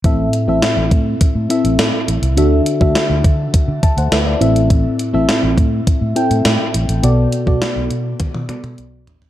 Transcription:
<<
  \new Staff \with { instrumentName = "FM electric piano" } { \time 4/4 \key a \dorian \tempo 4 = 103 << { r1 | r2 r8 <e'' a''>16 <c'' fis''>16 <b' e''>16 <a' d''>8 r16 | r1 | r1 | } \\ { <c' e' a' e''>8 r16 <c' e' a' e''>4~ <c' e' a' e''>16 r8 <c' e' a' e''>4 r8 | <d' fis' a' e''>8 r16 <d' fis' a' e''>4~ <d' fis' a' e''>16 r4. <c' e' a' e''>8~ | <c' e' a' e''>8 r16 <c' e' a' e''>4~ <c' e' a' e''>16 r8 <c' e' a' g''>4 r8 | <b fis' a' d''>8 r16 <b fis' a' d''>4~ <b fis' a' d''>16 r8 <b fis' a' d''>4 r8 | } >> }
  \new Staff \with { instrumentName = "FM electric piano" } { \clef bass \time 4/4 \key a \dorian a,4. r2 r8 | d4. r2 a,8~ | a,4 r2. | b,4. r2 r8 | }
  \new Staff \with { instrumentName = "Fingered electric bass" } { \clef bass \time 4/4 \key a \dorian a,,8 r16 a,,16 r16 a,,16 a,8 r16 a,16 r16 a,,16 a,16 r16 a,,16 c,16 | d,8 r16 d,16 r16 d,16 d8 r16 d16 r16 d,16 d,8 a,,8~ | a,,8 r16 a,,16 r16 a,,16 a,8 r16 a,16 r16 a,16 a,16 r16 a,,16 a,,16 | b,,8 r16 b,,16 r16 b,,16 b,8 r16 b,16 r16 b,16 b,,8 a,,8 | }
  \new DrumStaff \with { instrumentName = "Drums" } \drummode { \time 4/4 <hh bd>8 hh8 <hh sn>8 <hh bd>8 <hh bd>8 hh16 hh16 <hh sn>8 hh16 hh16 | hh8 hh16 bd16 <hh sn>8 <hh bd>8 <hh bd>8 <hh bd>16 hh16 <hh sn>8 hh16 hh16 | <hh bd>8 hh8 <hh sn>8 <hh bd>8 <hh bd>8 hh16 hh16 <hh sn>8 hh16 hh16 | hh8 hh16 bd16 <hh sn>8 hh8 <hh bd tommh>16 tommh16 <hh toml>16 <hh toml>16 hh8 <hh tomfh>16 tomfh16 | }
>>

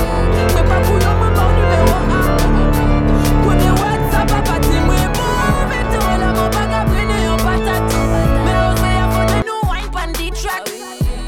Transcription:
<<
  \new Staff \with { instrumentName = "Pipe organ" } { \time 3/4 \key a \major \tempo 4 = 96 a''16 a'16 <c'' f''>16 c16 c''16 a'16 <c'' f''>16 c16 f''16 a'16 <c'' f''>16 c16 | a''16 a'16 <d'' f''>16 a,16 d''16 a'16 <d'' f''>16 a,16 f''16 a'16 <d'' f''>16 a,16 | a''16 a'16 <e'' a''>16 cis16 a''16 a'16 <fis'' b''>16 a,16 gis''16 gis'16 <fis'' d'''>16 b,16 | a''16 a'16 <e'' cis'''>16 e16 e''16 a'16 <e'' cis'''>16 e16 cis'''16 a'16 <e'' cis'''>16 e16 |
a''16 a'16 <e'' cis'''>16 e16 e''16 a'16 <e'' cis'''>16 e16 cis'''16 a'16 <e'' cis'''>16 e16 | }
  \new Staff \with { instrumentName = "Pipe organ" } { \clef bass \time 3/4 \key a \major << { f,8 a16 r16 a16 r4. a16 | d,8 a16 r16 a16 r4. a16 | cis,8 a16 r16 d,8 a16 r16 e,8 gis16 r16 | a,8 a16 r16 a16 r4. a16 |
a,8 cis'16 r16 cis'16 r4. cis'16 | } \\ { f,,2. | d,,2. | cis,,4 d,,4 e,,4 | a,,2. |
a,,2. | } >> }
>>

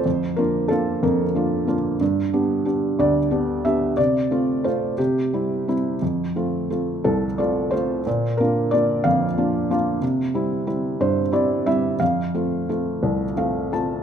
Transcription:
\new Staff \with { instrumentName = "Felt piano" } { \time 6/8 \key f \major \tempo 4. = 60 << { c''8 bes'8 a'8 bes'4 r8 | r4. d''4 e''8 | d''4 c''8 g'4 r8 | r4. a'8 d''8 c''8~ |
c''8 bes'8 d''8 f''4 r8 | r4. c''8 d''8 e''8 | f''2 f''8 a''8 | } \\ { f,8 <bes d' f'>8 <bes d' f'>8 f,8 <bes d' f'>8 <bes d' f'>8 | g,8 <b d' g'>8 <b d' g'>8 d,8 <b d' g'>8 <b d' g'>8 | c8 <a c' f'>8 <a c' f'>8 c8 <g c' e'>8 <g c' e'>8 | f,8 <a c' f'>8 <a c' f'>8 c,8 <a c' f'>8 <a c' f'>8 |
bes,8 <bes d' f'>8 <bes d' f'>8 f,8 <bes d' f'>8 <bes d' f'>8 | c8 <g c' e'>8 <g c' e'>8 g,8 <g c' e'>8 <g c' e'>8 | f,8 <a c' f'>8 <a c' f'>8 c,8 <a c' f'>8 <a c' f'>8 | } >> }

